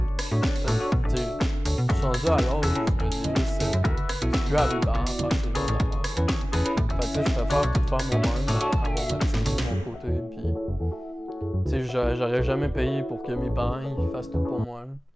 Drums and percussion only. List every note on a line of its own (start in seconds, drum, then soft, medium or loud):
0.19 cross-stick medium
0.19 open hi-hat loud
0.43 kick loud
0.43 snare loud
0.56 open hi-hat medium
0.68 open hi-hat loud
0.92 kick loud
1.17 open hi-hat loud
1.41 kick loud
1.41 snare loud
1.65 open hi-hat loud
1.90 kick loud
1.90 closed hi-hat soft
2.02 closed hi-hat soft
2.02 tambourine soft
2.02 high conga medium
2.14 cross-stick medium
2.14 open hi-hat loud
2.14 tambourine medium
2.27 closed hi-hat soft
2.27 tambourine soft
2.38 kick loud
2.38 snare loud
2.38 closed hi-hat soft
2.51 closed hi-hat soft
2.51 tambourine soft
2.51 high conga medium
2.63 cross-stick medium
2.63 open hi-hat loud
2.63 tambourine medium
2.75 closed hi-hat soft
2.75 tambourine soft
2.87 kick loud
2.87 closed hi-hat soft
2.87 tambourine soft
2.87 high conga medium
2.87 low conga medium
2.99 closed hi-hat soft
2.99 tambourine soft
3.12 open hi-hat loud
3.12 tambourine medium
3.24 closed hi-hat soft
3.24 tambourine soft
3.24 high conga medium
3.24 low conga medium
3.35 kick loud
3.35 snare loud
3.35 closed hi-hat soft
3.35 tambourine soft
3.49 closed hi-hat soft
3.60 open hi-hat loud
3.60 tambourine medium
3.60 high conga medium
3.73 closed hi-hat soft
3.73 tambourine soft
3.85 kick loud
3.85 closed hi-hat soft
3.97 closed hi-hat soft
3.97 tambourine soft
3.97 high conga medium
4.09 cross-stick medium
4.09 open hi-hat loud
4.09 tambourine medium
4.22 closed hi-hat soft
4.34 kick medium
4.34 snare loud
4.34 closed hi-hat soft
4.46 open hi-hat medium
4.46 tambourine soft
4.46 high conga medium
4.58 open hi-hat medium
4.58 tambourine medium
4.71 closed hi-hat medium
4.71 tambourine soft
4.82 kick loud
4.82 closed hi-hat medium
4.82 tambourine soft
4.82 high conga medium
4.82 low conga medium
4.95 closed hi-hat soft
4.95 tambourine soft
5.06 open hi-hat loud
5.06 tambourine medium
5.19 closed hi-hat soft
5.19 tambourine soft
5.19 high conga medium
5.19 low conga medium
5.31 kick loud
5.31 snare loud
5.31 closed hi-hat medium
5.43 closed hi-hat soft
5.43 tambourine soft
5.55 open hi-hat loud
5.55 tambourine medium
5.55 high conga medium
5.67 closed hi-hat soft
5.67 tambourine soft
5.80 kick loud
5.80 closed hi-hat medium
5.80 tambourine medium
5.92 closed hi-hat soft
5.92 tambourine soft
5.92 high conga medium
6.04 cross-stick medium
6.04 open hi-hat medium
6.04 tambourine medium
6.17 closed hi-hat soft
6.17 tambourine soft
6.29 kick medium
6.29 snare loud
6.29 closed hi-hat medium
6.41 closed hi-hat soft
6.41 tambourine soft
6.41 high conga medium
6.53 cross-stick medium
6.53 open hi-hat loud
6.53 tambourine medium
6.66 closed hi-hat medium
6.66 tambourine soft
6.77 kick loud
6.77 closed hi-hat medium
6.77 tambourine soft
6.77 high conga medium
6.77 low conga medium
6.90 closed hi-hat soft
6.90 tambourine soft
7.02 open hi-hat medium
7.02 tambourine medium
7.14 closed hi-hat soft
7.14 tambourine soft
7.14 high conga medium
7.14 low conga medium
7.26 kick loud
7.26 snare loud
7.26 closed hi-hat medium
7.39 closed hi-hat soft
7.39 tambourine soft
7.50 open hi-hat loud
7.50 tambourine loud
7.50 high conga medium
7.63 closed hi-hat soft
7.63 tambourine soft
7.75 kick loud
7.75 closed hi-hat medium
7.75 tambourine medium
7.87 closed hi-hat soft
7.87 tambourine soft
7.87 high conga medium
7.99 cross-stick medium
7.99 open hi-hat loud
7.99 tambourine medium
8.12 closed hi-hat medium
8.12 tambourine soft
8.24 kick medium
8.24 snare loud
8.24 closed hi-hat medium
8.36 open hi-hat medium
8.36 tambourine soft
8.36 high conga medium
8.48 open hi-hat loud
8.48 tambourine medium
8.61 closed hi-hat medium
8.73 kick loud
8.73 closed hi-hat medium
8.73 tambourine medium
8.73 high conga medium
8.73 low conga medium
8.85 closed hi-hat soft
8.85 tambourine soft
8.97 open hi-hat loud
8.97 tambourine loud
9.09 closed hi-hat medium
9.09 tambourine soft
9.09 high conga medium
9.09 low conga medium
9.21 kick loud
9.21 snare medium
9.21 closed hi-hat medium
9.21 tambourine medium
9.33 snare medium
9.33 closed hi-hat soft
9.33 tambourine soft
9.45 open hi-hat loud
9.45 tambourine loud
9.45 high conga medium
9.58 snare medium
9.58 closed hi-hat medium
9.58 tambourine soft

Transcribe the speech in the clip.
je suis rendu à l'âge où je me dis juste, euh, c'est plus à mes parents de faire ces genres d'affaires-là. Mm. Fait que, tu sais, je préfère tout faire moi-même, à- avoir ma petite vie de mon côté, puis, tu sais, j'a- j'aurais jamais payé pour que mes parents, ils fassent tout pour moi.